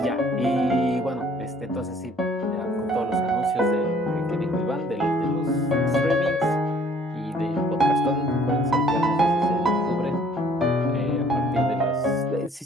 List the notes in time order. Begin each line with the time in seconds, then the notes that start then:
Already playing: G#4
0.03 D5
0.08 D4
0.18 C#3 C#5
0.32 G#3
0.44 F4 F5
0.56 B3 F#5
0.70 F#3 C#4 A4 F5
1.21 C#3 F#5
1.70 F#2
2.19 F#3 F#4 C#5
2.43 G#3
2.65 A3
2.89 F#5
3.12 F#3 F#5
3.29 F#5
3.43 F#5
3.59 G#3 F4 B4
3.84 F3
4.06 D#3
4.30 F3
4.53 F#3
5.00 E3 E4 G#4
5.24 D3
5.47 C#3
5.71 B2 C#5
5.94 C#3 C#5
6.10 C#5
6.26 C#5
6.41 D#3 D#4 G#4
7.35 E3
7.57 F#3
7.80 D3 F#4 G#5
8.05 C#3
8.28 B2
8.49 C#3 F#5
8.73 D3 B5
8.88 A5
8.95 E3
9.03 B5
9.19 F3 G#4 G#5
9.42 F#3 G#5
9.66 G#3 B5
9.89 F3
10.13 F#3
10.37 E3
10.61 B2 G#4 D5
10.84 C#3
11.08 D3
11.30 B2 G#5
11.56 C3 F5
11.80 D#5
12.04 C#3 G#3 G#4 C#5